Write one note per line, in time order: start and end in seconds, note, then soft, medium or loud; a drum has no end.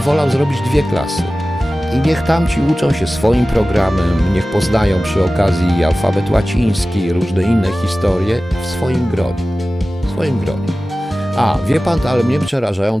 0.00 0.31 G2 medium
0.00 0.31 D3 medium
0.00 0.30 G3 medium
0.00 0.32 A#3 medium
0.00 0.32 D4 medium
0.00 0.35 A#4 medium
0.00 3.29 A#4 medium
0.00 1.59 D5 medium
0.00 0.35 F5 loud
0.00 1.59 G5 medium
0.00 1.59 D6 medium
0.10 0.92 G2 medium
0.10 ride medium
0.30 0.74 G2 medium
0.30 0.74 D3 medium
0.30 0.53 G3 medium
0.30 0.53 A#3 medium
0.30 0.53 D4 medium
0.30 0.45 G5 medium
0.30 snare loud
0.30 ride medium
0.35 0.52 A#4 medium
0.44 0.75 A#5 loud
0.53 0.75 G3 soft
0.53 0.75 A#3 soft
0.53 0.75 D4 soft
0.53 0.74 A#4 soft
0.53 ride medium
0.75 1.18 G2 medium
0.75 1.18 D3 medium
0.75 1.16 G3 medium
0.75 1.18 A#3 medium
0.75 1.18 D4 medium
0.75 1.19 A#4 medium
0.75 0.89 A#5 medium
0.75 kick medium
0.75 ride loud
0.88 1.20 A5 loud
0.95 1.16 G3 medium
0.95 1.18 A#3 medium
0.95 1.18 D4 medium
0.95 1.20 A#4 medium
0.95 ride medium
1.17 1.57 F2 loud
1.17 1.39 G3 medium
1.17 1.39 A#3 medium
1.17 1.38 D4 medium
1.17 1.37 A#4 medium
1.17 1.32 G5 loud
1.17 snare loud
1.17 ride medium
1.30 1.64 A5 loud
1.39 1.59 G3 soft
1.39 1.59 A#3 soft
1.39 1.60 D4 soft
1.39 1.59 A#4 soft
1.39 ride medium
1.59 1.80 D#2 medium
1.59 2.03 D#3 medium
1.59 2.02 F3 medium
1.59 2.04 A#3 medium
1.59 2.04 D#4 medium
1.59 2.06 A#4 medium
1.59 3.31 D#5 medium
1.59 3.31 F5 medium
1.59 3.31 D#6 medium
1.59 kick loud
1.59 ride loud
1.63 1.75 F5 loud
1.73 2.07 G5 loud
1.82 2.64 D#2 loud
1.82 ride medium
2.03 2.47 D#3 medium
2.03 2.47 F3 medium
2.03 2.47 A#3 medium
2.03 2.48 D#4 medium
2.03 2.49 A#4 medium
2.03 3.12 F5 medium
2.03 snare loud
2.03 ride loud
2.25 2.47 A#3 medium
2.25 2.48 D#4 medium
2.25 2.50 A#4 medium
2.25 ride medium
2.47 2.90 D#3 medium
2.47 2.89 F3 medium
2.47 2.91 A#3 medium
2.47 2.91 D#4 medium
2.47 2.92 A#4 medium
2.47 kick medium
2.47 ride loud
2.68 2.90 A#3 medium
2.68 2.90 D#4 medium
2.68 2.92 A#4 medium
2.68 ride medium
2.89 3.29 D#2 medium
2.89 3.12 F3 medium
2.89 3.12 A#3 medium
2.89 3.12 D#4 medium
2.89 3.10 A#4 medium
2.89 snare loud
2.89 ride loud
3.12 3.33 A#3 soft
3.12 3.34 D#4 soft
3.12 3.33 A#4 medium
3.12 ride medium
3.33 3.53 C2 medium
3.33 3.76 C3 medium
3.33 3.74 G3 medium
3.33 3.77 A#3 medium
3.33 3.77 E4 loud
3.33 6.75 A#4 medium
3.33 3.78 A#4 medium
3.33 4.83 C5 medium
3.33 4.82 G5 medium
3.33 3.46 G5 loud
3.33 4.82 C6 medium
3.33 kick loud
3.33 crash medium
3.44 3.76 F5 loud
3.54 4.37 C2 medium
3.54 ride medium
3.75 4.19 C3 medium
3.75 3.98 G3 medium
3.75 3.98 A#3 medium
3.75 3.98 E4 medium
3.75 3.96 A#4 medium
3.75 4.22 D5 loud
3.75 snare loud
3.75 ride loud
3.98 4.18 A#3 soft
3.98 4.19 E4 soft
3.98 4.19 A#4 soft
3.98 ride medium
4.18 4.62 C3 medium
4.18 4.60 G3 medium
4.18 4.61 A#3 medium
4.18 4.62 E4 medium
4.18 4.63 A#4 medium
4.18 5.07 C5 medium
4.18 kick medium
4.18 ride medium
4.40 4.62 A#3 medium
4.40 4.63 E4 medium
4.40 4.64 A#4 medium
4.40 ride medium
4.61 4.82 C2 medium
4.61 4.83 G3 medium
4.61 4.84 A#3 medium
4.61 4.84 E4 medium
4.61 4.82 A#4 medium
4.61 snare loud
4.61 ride medium
4.83 5.23 D#2 loud
4.83 5.04 D#3 medium
4.83 5.05 F3 medium
4.83 5.05 A#3 medium
4.83 5.06 D#4 soft
4.83 5.05 A#4 medium
4.83 5.91 D#5 medium
4.83 6.77 F5 medium
4.83 5.91 D#6 medium
4.83 kick loud
4.83 ride medium
5.05 5.49 D#3 medium
5.05 5.47 F3 medium
5.05 5.48 A#3 medium
5.05 5.49 D#4 medium
5.05 5.49 A#4 medium
5.05 5.28 D#5 medium
5.05 ride medium
5.26 5.88 D#2 medium
5.26 5.71 F5 loud
5.26 ride medium
5.48 5.91 D#3 medium
5.48 5.70 F3 medium
5.48 5.70 A#3 medium
5.48 5.69 D#4 medium
5.48 5.67 A#4 medium
5.48 snare loud
5.48 ride medium
5.68 5.90 A#3 soft
5.68 5.91 D#4 soft
5.68 5.91 A#4 soft
5.68 6.35 G5 medium
5.68 ride medium
5.90 6.35 G2 medium
5.90 6.31 G2 loud
5.90 6.35 D3 medium
5.90 6.32 F3 medium
5.90 6.33 A#3 medium
5.90 6.34 D4 medium
5.90 6.35 G4 medium
5.90 6.78 G5 medium
5.90 6.78 D6 medium
5.90 kick medium
5.90 ride medium
5.95 6.12 A#4 medium
6.13 6.33 F3 medium
6.13 6.35 A#3 medium
6.13 6.36 D4 medium
6.13 6.37 A#4 medium
6.13 ride medium
6.33 6.74 G2 loud
6.33 6.56 F3 medium
6.33 6.56 A#3 medium
6.33 6.56 D4 medium
6.33 6.55 G4 medium
6.33 kick medium
6.38 6.79 A#4 medium
6.56 6.76 F3 soft
6.56 6.77 A#3 medium
6.56 6.78 D4 medium
6.56 6.78 G4 medium
6.56 kick medium
6.68 snare medium
6.77 7.61 F2 medium
6.77 6.99 F3 medium
6.77 7.00 C4 medium
6.77 6.99 F4 medium
6.77 6.98 A4 medium
6.77 kick loud
6.77 crash medium
6.99 7.20 C4 medium
6.99 7.20 F4 medium
6.99 7.21 A4 medium
6.99 closed hi-hat medium
7.21 7.62 F3 medium
7.21 7.63 C4 medium
7.21 7.64 F4 medium
7.21 7.65 A4 medium
7.21 snare loud
7.21 closed hi-hat medium
7.42 8.51 C4 medium
7.42 8.51 F4 medium
7.42 8.50 A4 medium
7.42 7.63 F5 loud
7.42 closed hi-hat medium
7.47 8.50 F3 medium
7.63 8.48 F2 medium
7.63 7.86 F3 medium
7.63 7.87 C4 medium
7.63 7.85 F4 medium
7.63 7.84 A4 medium
7.63 8.33 D5 medium
7.63 closed hi-hat medium
7.85 8.07 C4 soft
7.85 8.08 F4 soft
7.85 8.08 A4 soft
7.85 closed hi-hat medium
8.08 8.30 F3 medium
8.08 8.30 C4 medium
8.08 8.29 F4 medium
8.08 8.27 A4 medium
8.08 kick medium
8.08 snare loud
8.08 closed hi-hat medium
8.29 8.51 C4 soft
8.29 8.51 F4 soft
8.29 8.51 A4 soft
8.29 8.53 C5 medium
8.29 closed hi-hat soft
8.51 9.34 F2 loud
8.51 8.73 F3 medium
8.51 8.74 C4 medium
8.51 8.73 F4 medium
8.51 8.71 A4 medium
8.51 9.14 C5 medium
8.51 kick loud
8.51 closed hi-hat medium
8.72 8.94 C4 soft
8.72 8.94 F4 soft
8.72 8.95 A4 medium
8.72 closed hi-hat medium
8.94 9.36 F3 medium
8.94 9.37 C4 medium
8.94 9.38 F4 medium
8.94 9.39 A4 medium
8.94 snare loud
8.94 closed hi-hat medium
9.16 10.03 C4 medium
9.16 10.02 F4 medium
9.16 10.02 A4 medium
9.16 closed hi-hat medium
9.20 10.04 F3 medium
9.37 9.99 F2 loud
9.37 9.60 F3 medium
9.37 9.60 C4 medium
9.37 9.59 F4 medium
9.37 9.58 A4 medium
9.37 closed hi-hat medium
9.59 9.80 C4 soft
9.59 9.81 F4 medium
9.59 9.81 A4 medium
9.59 closed hi-hat medium
9.81 10.03 F3 medium
9.81 10.03 C4 medium
9.81 10.03 F4 medium
9.81 10.02 A4 medium
9.81 kick medium
9.81 snare loud
9.81 closed hi-hat medium
10.02 10.67 G2 medium
10.02 10.86 G2 loud
10.02 10.67 D3 medium
10.02 10.23 G3 soft
10.02 10.24 A#3 soft
10.02 10.24 D4 soft
10.02 10.24 A#4 medium
10.02 kick medium
10.02 closed hi-hat medium
10.06 10.71 A#4 medium
10.23 10.46 G2 medium
10.23 10.47 D3 medium
10.23 10.46 G3 medium
10.23 10.45 A#3 medium
10.23 10.45 D4 medium
10.23 10.44 A#4 loud
10.23 closed hi-hat medium
10.45 10.67 G3 soft
10.45 10.67 A#3 medium
10.45 10.67 D4 medium
10.45 10.68 A#4 medium
10.45 closed hi-hat medium
10.67 11.11 G2 medium
10.67 11.11 D3 medium
10.67 11.10 G3 medium
10.67 11.11 A#3 medium
10.67 11.11 D4 medium
10.67 11.12 A#4 medium
10.67 snare loud
10.67 closed hi-hat medium
10.89 11.13 G5 loud
10.89 closed hi-hat medium
11.10 11.94 G2 medium
11.10 11.33 G3 soft
11.10 11.33 A#3 medium
11.10 11.32 D4 medium
11.10 11.32 A#4 medium
11.10 11.78 D#5 medium
11.10 closed hi-hat medium
11.33 11.54 G3 soft
11.33 11.54 A#3 soft
11.33 11.54 D4 soft
11.33 11.55 A#4 medium
11.33 closed hi-hat medium
11.54 11.77 G2 medium
11.54 11.77 D3 medium
11.54 11.77 G3 medium
11.54 11.76 A#3 medium
11.54 11.75 D4 medium
11.54 11.74 A#4 medium
11.54 kick medium
11.54 snare loud
11.54 closed hi-hat medium
11.75 12.39 G2 medium
11.75 12.40 D3 medium
11.75 11.97 G3 soft
11.75 11.98 A#3 soft
11.75 11.98 D4 soft
11.75 11.98 A#4 soft
11.75 11.97 D5 medium
11.75 closed hi-hat medium
11.97 12.48 G2 loud
11.97 12.20 G2 medium
11.97 12.20 D3 medium
11.97 12.20 G3 medium
11.97 12.20 A#3 medium
11.97 12.20 D4 medium
11.97 12.19 A#4 medium
11.97 12.48 D5 medium
11.97 kick medium
11.97 closed hi-hat medium
12.20 12.42 G3 soft
12.20 12.42 A#3 medium
12.20 12.42 D4 soft
12.20 12.42 A#4 medium
12.20 closed hi-hat medium
12.41 12.48 G2 medium
12.41 12.48 D3 medium
12.41 12.48 G3 medium
12.41 12.48 A#3 medium
12.41 12.48 D4 medium
12.41 12.48 A#4 medium
12.41 snare loud
12.41 closed hi-hat medium